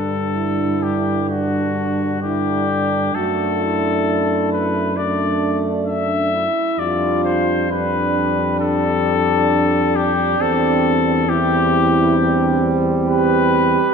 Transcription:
0.00 3.10 G2 medium
0.00 2.17 D3 medium
0.00 0.31 D4 medium
0.00 2.17 D4 medium
0.00 0.84 A4 medium
0.35 1.29 E4 medium
0.83 1.29 G4 medium
1.30 2.22 D4 medium
1.30 2.20 F#4 medium
2.21 3.16 D3 medium
2.21 3.12 D4 medium
2.21 2.68 E4 medium
2.21 3.17 G4 medium
2.68 3.14 D4 medium
3.14 6.47 F#2 medium
3.14 4.96 A3 medium
3.14 4.93 D4 medium
3.14 3.59 F#4 medium
3.14 4.52 A4 medium
3.61 4.97 E4 medium
4.52 4.98 B4 medium
4.97 6.48 A3 medium
4.97 5.86 D4 medium
4.97 6.48 D4 medium
4.97 5.60 D5 medium
5.87 6.32 D4 medium
5.87 6.80 E5 loud
6.32 6.78 E4 medium
6.78 10.35 F2 medium
6.78 7.67 G3 medium
6.78 7.67 D4 medium
6.78 7.71 F4 medium
6.78 7.24 D5 medium
7.24 7.70 C5 medium
7.70 10.35 G3 medium
7.70 10.35 D4 medium
7.70 8.43 D4 medium
7.70 8.59 B4 medium
8.60 11.24 D4 medium
8.60 9.97 A4 loud
9.96 10.43 G4 medium
10.38 13.80 E2 medium
10.38 11.26 G3 medium
10.38 11.26 C4 medium
10.38 11.31 A4 loud
11.27 13.92 G3 medium
11.27 13.80 C4 medium
11.27 12.15 E4 medium
11.27 12.80 G4 loud
12.16 12.61 D4 medium
12.62 13.07 C4 medium
13.07 13.94 G4 medium
13.07 13.94 B4 loud

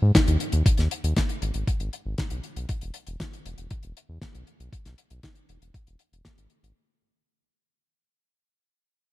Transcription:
0.02 0.12 G#2 medium
0.15 kick loud
0.15 snare loud
0.15 closed hi-hat medium
0.28 0.37 D#2 medium
0.28 closed hi-hat medium
0.40 closed hi-hat medium
0.52 0.63 D#2 medium
0.52 closed hi-hat medium
0.66 kick loud
0.66 closed hi-hat loud
0.77 0.88 D#2 medium
0.77 snare soft
0.77 closed hi-hat medium
0.91 closed hi-hat medium
1.04 1.14 D#2 medium
1.04 closed hi-hat medium
1.17 kick loud
1.17 snare loud
1.17 closed hi-hat loud
1.29 closed hi-hat medium
1.42 1.52 G#1 medium
1.42 closed hi-hat medium
1.54 1.64 G#1 medium
1.54 closed hi-hat medium
1.67 kick loud
1.67 closed hi-hat medium
1.80 1.90 G#1 medium
1.80 closed hi-hat soft
1.93 closed hi-hat medium
2.06 2.15 G#1 medium
2.18 kick medium
2.18 snare loud
2.18 closed hi-hat medium
2.30 2.41 B1 medium
2.30 closed hi-hat medium
2.43 closed hi-hat medium
2.56 2.66 B1 medium
2.56 closed hi-hat medium
2.69 kick loud
2.69 closed hi-hat medium
2.81 2.92 E1 medium
2.81 closed hi-hat medium
2.94 closed hi-hat medium
3.07 3.17 E1 medium
3.07 closed hi-hat soft
3.20 kick loud
3.20 snare loud
3.20 closed hi-hat loud
3.33 closed hi-hat medium
3.45 3.55 E1 medium
3.45 closed hi-hat medium
3.58 3.68 E1 medium
3.58 closed hi-hat medium
3.71 kick loud
3.71 closed hi-hat loud
3.83 3.93 E1 medium
3.83 closed hi-hat medium
3.97 closed hi-hat medium
4.09 4.19 E2 medium
4.22 kick loud
4.22 snare loud
4.22 closed hi-hat loud
4.34 4.44 B1 medium
4.34 closed hi-hat medium
4.47 closed hi-hat medium
4.60 4.70 B1 medium
4.60 closed hi-hat medium
4.73 kick loud
4.73 closed hi-hat loud
4.85 4.95 B1 medium
4.85 snare soft
4.85 closed hi-hat medium
4.98 closed hi-hat medium
5.10 5.20 B1 medium
5.10 closed hi-hat medium
5.23 kick loud
5.23 snare loud
5.23 closed hi-hat loud
5.35 closed hi-hat medium
5.49 5.58 E1 medium
5.49 closed hi-hat medium
5.62 5.71 E1 medium
5.62 closed hi-hat medium
5.74 kick loud
5.74 closed hi-hat medium
5.87 5.97 E1 medium
5.87 closed hi-hat medium
5.99 closed hi-hat medium
6.12 6.22 E1 medium
6.12 closed hi-hat medium
6.25 kick loud
6.25 snare loud
6.25 closed hi-hat medium
6.38 6.47 G#1 medium
6.38 closed hi-hat medium
6.50 closed hi-hat soft
6.63 6.73 G#1 medium
6.63 closed hi-hat medium

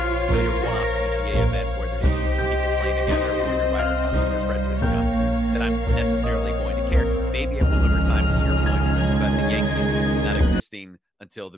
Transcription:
0.00 2.06 A#1 medium
0.00 0.65 F4 medium
0.00 2.03 C5 medium
0.00 2.01 C#5 medium
0.00 2.04 C#5 medium
0.00 2.00 F5 medium
0.00 2.00 F6 medium
0.29 0.37 A#1 medium
0.29 0.62 A#4 medium
0.29 taiko medium
0.64 0.72 A#1 medium
0.64 0.99 A#4 loud
0.64 0.73 C#5 medium
1.34 1.42 A#1 medium
1.34 1.67 A#4 medium
1.34 taiko medium
2.03 2.12 C2 medium
2.03 4.85 C2 medium
2.03 2.37 D#4 medium
2.03 3.40 G4 loud
2.03 4.66 C5 medium
2.03 4.80 C5 medium
2.03 4.66 D#5 medium
2.03 4.84 D#5 medium
2.03 taiko medium
2.38 2.47 C2 medium
2.38 2.47 G4 medium
2.38 4.44 G5 soft
2.38 4.44 G6 soft
3.08 3.17 C2 medium
3.08 3.41 D#4 medium
3.08 taiko medium
3.43 3.52 C2 medium
3.43 4.13 C4 medium
3.43 3.51 G4 medium
3.78 5.84 F5 soft
3.78 5.84 F6 medium
4.12 4.21 C2 medium
4.12 4.82 G3 medium
4.12 4.46 D#4 medium
4.12 taiko medium
4.82 7.61 A#1 medium
4.82 4.91 A#1 medium
4.82 6.92 A#3 medium
4.82 5.15 A#4 medium
4.82 7.42 C#5 medium
4.82 5.45 C#5 medium
4.82 7.38 F5 medium
4.82 5.45 F5 soft
4.82 6.88 G5 soft
4.82 6.88 G6 soft
4.82 taiko medium
4.82 swell medium
5.18 5.26 A#1 soft
5.18 5.26 C#5 soft
5.52 5.85 A#4 medium
5.86 5.96 A#1 medium
5.86 6.20 A#4 medium
5.86 6.21 C#5 medium
5.86 taiko medium
6.22 6.30 A#1 soft
6.22 6.56 A#4 medium
6.22 6.30 C#5 soft
6.22 7.59 D#5 soft
6.22 7.59 D#6 soft
6.54 6.90 C#5 medium
6.90 7.00 A#1 medium
6.90 7.25 A#4 soft
6.90 7.25 A#4 medium
6.90 taiko medium
7.26 7.61 C5 soft
7.61 10.37 C#2 medium
7.61 10.42 C#2 medium
7.61 10.60 D#3 medium
7.61 8.98 F3 medium
7.61 10.38 G#3 medium
7.61 10.37 C#4 medium
7.61 10.60 C#4 medium
7.61 10.60 D#4 medium
7.61 10.37 G#4 medium
7.61 10.60 D#5 medium
7.61 8.97 F6 loud
7.61 taiko medium
7.61 impact medium
8.31 taiko low-mid medium
8.66 10.60 G#5 soft
8.66 10.60 G#6 soft
9.00 10.41 G#3 medium
9.00 10.41 G#6 loud
10.40 10.60 D#1 medium
10.40 10.60 D#2 medium
10.40 10.60 F#3 medium
10.40 10.60 B3 medium
10.40 10.60 B4 medium
10.40 10.60 F#6 loud
10.40 taiko loud

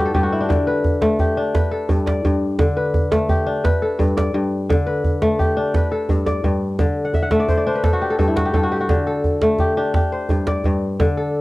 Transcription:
0.00 0.13 G2 medium
0.00 0.93 A3 medium
0.00 0.40 D4 medium
0.00 0.21 F#4 medium
0.00 0.14 G4 medium
0.00 0.67 B4 medium
0.00 0.38 D5 medium
0.05 1.37 A4 medium
0.14 0.54 G2 medium
0.14 1.19 G4 medium
0.14 djembe slap soft
0.14 djembe bass medium
0.23 1.26 F#4 medium
0.32 1.89 E4 medium
0.41 1.37 D4 medium
0.41 djembe slap soft
0.49 1.59 D3 medium
0.49 djembe slap medium
0.49 djembe tone medium
0.49 djembe bass medium
0.67 1.54 B4 medium
0.76 djembe slap soft
0.84 djembe slap soft
0.84 djembe bass medium
0.94 djembe slap soft
1.01 3.01 A3 medium
1.01 djembe slap medium
1.01 djembe tone medium
1.19 2.61 G4 medium
1.19 djembe slap soft
1.19 djembe bass medium
1.37 3.05 D4 medium
1.54 2.76 B4 medium
1.54 djembe slap medium
1.54 djembe tone medium
1.54 djembe bass medium
1.71 3.03 A4 medium
1.89 2.23 G2 medium
1.89 djembe bass medium
2.06 3.17 D5 medium
2.06 djembe slap medium
2.06 djembe tone medium
2.25 2.64 G2 medium
2.25 djembe slap soft
2.25 djembe bass medium
2.34 djembe slap soft
2.59 3.69 D3 medium
2.59 djembe slap medium
2.59 djembe tone medium
2.59 djembe bass medium
2.77 3.64 B4 medium
2.85 djembe slap soft
2.94 djembe slap soft
2.94 djembe bass medium
3.03 djembe slap soft
3.12 5.11 A3 medium
3.12 djembe slap medium
3.12 djembe tone medium
3.29 4.71 G4 medium
3.29 djembe slap soft
3.29 djembe bass medium
3.47 5.15 D4 medium
3.56 djembe slap soft
3.64 4.86 B4 medium
3.64 djembe slap medium
3.64 djembe tone medium
3.64 djembe bass medium
3.82 5.14 A4 medium
3.99 4.33 G2 medium
3.99 djembe bass medium
4.17 5.28 D5 medium
4.17 djembe slap medium
4.17 djembe tone medium
4.34 4.74 G2 medium
4.34 djembe slap soft
4.44 djembe slap soft
4.70 5.78 D3 medium
4.70 djembe slap medium
4.70 djembe tone medium
4.70 djembe bass medium
4.87 5.75 B4 medium
4.96 djembe slap soft
5.04 djembe slap soft
5.04 djembe bass medium
5.13 djembe slap soft
5.22 7.22 A3 medium
5.22 djembe slap medium
5.22 djembe tone medium
5.39 6.80 G4 medium
5.39 djembe slap soft
5.39 djembe bass medium
5.57 7.25 D4 medium
5.66 djembe slap soft
5.74 6.98 B4 medium
5.74 djembe slap medium
5.74 djembe tone medium
5.74 djembe bass medium
5.92 7.23 A4 medium
6.09 6.43 G2 medium
6.09 djembe bass medium
6.26 7.37 D5 medium
6.26 djembe slap medium
6.26 djembe tone medium
6.44 6.83 G2 medium
6.44 djembe slap soft
6.44 djembe bass medium
6.79 7.89 D3 medium
6.79 djembe slap medium
6.79 djembe tone medium
6.79 djembe bass medium
7.05 7.22 F#5 medium
7.14 7.31 E5 medium
7.14 djembe bass medium
7.22 8.08 F#5 medium
7.31 9.31 A3 medium
7.31 8.35 E5 medium
7.31 djembe slap medium
7.31 djembe tone medium
7.40 7.57 D5 medium
7.48 7.66 C5 medium
7.48 djembe bass medium
7.58 8.68 D5 medium
7.67 9.35 D4 medium
7.67 8.85 C5 medium
7.75 8.98 B4 medium
7.84 8.10 A4 medium
7.84 djembe slap medium
7.84 djembe tone medium
7.84 djembe bass medium
7.93 8.25 F#4 medium
8.02 8.42 G4 medium
8.10 8.18 A4 medium
8.10 djembe slap soft
8.19 8.53 G2 medium
8.19 8.54 A4 medium
8.19 djembe bass medium
8.28 9.84 E4 medium
8.36 8.60 F#4 medium
8.36 djembe slap medium
8.36 djembe tone medium
8.45 8.69 G4 medium
8.45 djembe slap soft
8.54 8.94 G2 medium
8.54 9.06 A4 medium
8.54 djembe slap soft
8.54 djembe bass medium
8.63 8.80 F#4 medium
8.71 9.59 G4 medium
8.71 djembe slap soft
8.80 9.66 F#4 medium
8.89 9.99 D3 medium
8.89 djembe slap medium
8.89 djembe tone medium
8.89 djembe bass medium
9.07 10.38 A4 medium
9.16 djembe slap soft
9.24 djembe slap soft
9.24 djembe bass medium
9.33 djembe slap soft
9.41 11.41 A3 medium
9.41 djembe slap medium
9.41 djembe tone medium
9.59 9.77 G4 medium
9.59 djembe slap soft
9.59 djembe bass medium
9.77 11.41 D4 medium
9.77 9.95 G4 medium
9.86 djembe slap soft
9.94 11.36 G4 medium
9.94 djembe slap medium
9.94 djembe tone medium
9.94 djembe bass medium
10.12 11.31 C5 medium
10.29 10.64 G2 medium
10.29 djembe bass medium
10.47 11.41 D5 medium
10.47 djembe slap medium
10.47 djembe tone medium
10.64 11.04 G2 medium
10.64 djembe slap soft
10.64 djembe bass medium
11.00 11.41 D3 medium
11.00 djembe slap medium
11.00 djembe tone medium
11.00 djembe bass medium
11.17 11.41 A4 medium
11.26 djembe slap soft
11.35 djembe slap soft

